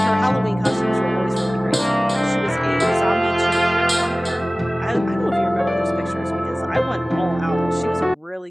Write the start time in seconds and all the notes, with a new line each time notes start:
Already playing: G1 G2 D3 F3 A3 B3 F4 G4 A4
0.30 B1
0.65 C2 C3 F3 A3 C4 F4 G#4 A4 C5, tambourine
0.69 F3 A3
0.73 A4
1.36 tambourine
1.72 C2 C3 D3 E3 A#3 C4 D4 E4 A#4 C5, tambourine
2.09 C3 C4, tambourine
2.46 E1 E3 E4
2.80 F1 F3 A3 C4 F4 G4 A4 E5, tambourine
3.52 tambourine
3.89 tambourine
4.25 tambourine
4.59 E1
4.94 F1 F3 G3 A3 C4 E4 G4
4.98 E4 A4
5.32 F5
5.59 C#5
5.67 D5
6.75 E1 C5
7.10 F1 F3 C4 D4 E4 A4
7.49 A4
7.83 A4
8.02 F#4